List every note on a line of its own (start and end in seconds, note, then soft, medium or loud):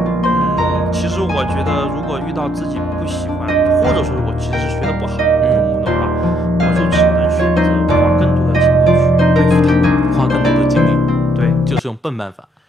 0.00 1.65 A#1 medium
0.00 0.40 G#3 medium
0.00 0.22 A#3 medium
0.00 1.68 C#5 medium
0.00 1.68 C#6 loud
0.06 1.10 F4 medium
0.23 0.91 A#3 medium
0.23 3.89 C5 medium
0.23 0.81 C6 loud
0.41 0.74 G#3 soft
0.57 1.47 F2 medium
0.57 3.84 A#4 medium
0.57 4.48 A#5 loud
0.75 1.28 G#3 medium
0.92 4.50 A#3 medium
1.11 1.67 F4 medium
1.29 1.82 G#3 soft
1.29 3.89 G#4 medium
1.29 3.88 G#5 medium
1.48 1.69 F2 medium
1.66 3.88 A#1 medium
1.66 5.58 F4 medium
1.66 3.83 F5 medium
1.83 2.56 G#3 soft
2.03 2.40 C4 medium
2.21 3.27 D4 soft
2.41 3.09 C4 medium
2.57 2.90 G#3 soft
2.76 3.64 F2 soft
2.92 3.47 G#3 soft
3.10 3.87 C4 soft
3.28 3.87 D4 medium
3.48 3.87 G#3 soft
3.48 5.19 G4 medium
3.48 5.18 D#5 medium
3.65 3.87 F2 soft
3.82 5.85 D#1 medium
3.82 5.85 D#2 medium
3.82 4.53 A#4 medium
3.82 4.82 F5 medium
4.17 5.89 A#2 medium
4.52 5.89 A#3 medium
4.52 4.84 A#4 medium
4.52 7.93 G5 loud
4.83 5.50 G3 medium
4.83 5.90 A#4 medium
4.83 6.59 F5 loud
5.18 5.89 D#4 soft
5.18 6.93 G4 medium
5.18 5.90 D#5 loud
5.52 6.59 G3 medium
5.86 6.95 D#1 medium
5.86 6.91 D#2 medium
5.86 6.76 F4 medium
5.86 7.55 C5 loud
6.23 7.23 F3 medium
6.60 7.54 G3 medium
6.60 7.55 C4 medium
6.60 6.97 G#4 medium
6.60 9.84 F5 loud
6.76 7.39 F4 medium
6.76 7.05 C#5 medium
6.92 7.92 D#2 medium
6.92 7.93 G4 medium
6.92 7.92 D#5 loud
7.24 8.85 F3 medium
7.39 7.89 F4 medium
7.39 7.68 C#5 medium
7.56 7.92 G3 medium
7.56 9.17 C4 medium
7.56 7.92 D#4 medium
7.56 9.18 C5 loud
7.88 9.83 F1 medium
7.88 9.83 F2 medium
7.88 8.86 F4 medium
7.88 8.85 D5 loud
8.21 9.83 C3 medium
8.54 11.79 G#3 medium
8.54 9.67 G4 medium
8.54 9.08 D#5 loud
8.86 9.50 F3 medium
8.86 9.85 F4 medium
8.86 9.84 D5 loud
9.18 9.50 C4 medium
9.18 9.86 D#4 medium
9.18 10.29 C5 loud
9.36 9.86 D4 medium
9.36 9.62 A#4 loud
9.50 9.85 F3 medium
9.50 11.07 C4 medium
9.50 9.77 G#4 loud
9.68 9.83 A#3 medium
9.68 9.94 G4 loud
9.83 11.79 C2 medium
9.83 10.43 A#3 medium
9.83 11.77 G#4 loud
10.16 11.79 C3 medium
10.30 11.79 D4 medium
10.30 10.55 C5 loud
10.44 11.79 A#3 medium
10.44 10.76 E4 loud
10.44 10.98 D5 loud
10.75 11.39 E3 medium
10.75 11.79 E4 medium
10.75 11.79 C5 loud
11.08 11.79 C4 medium
11.41 11.78 E3 medium